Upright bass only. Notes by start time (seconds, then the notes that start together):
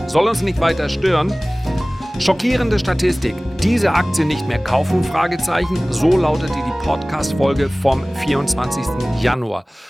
Already playing: D#2
0.32 A#1
0.69 C#2
1.05 C2
1.41 A#1
1.77 F#1
2.00 muted upright bass stroke
2.14 G#1
2.37 muted upright bass stroke
2.50 A#1
2.87 C2
3.22 D#2
3.59 F2
3.96 F#2
4.31 G#2
4.66 F#2
5.03 D#2
5.39 G#1
5.62 muted upright bass stroke
5.74 A#1
6.11 C2
6.47 C#2
6.83 D#2
7.19 F2
7.55 F#2
7.91 E2
8.27 D#2
8.64 C#2
9.00 A#1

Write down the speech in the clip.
Soll uns nicht weiter stören. Schockierende Statistik. Diese Aktie nicht mehr kaufen? Fragezeichen. So lautete die Podcast-Folge vom 24. Januar.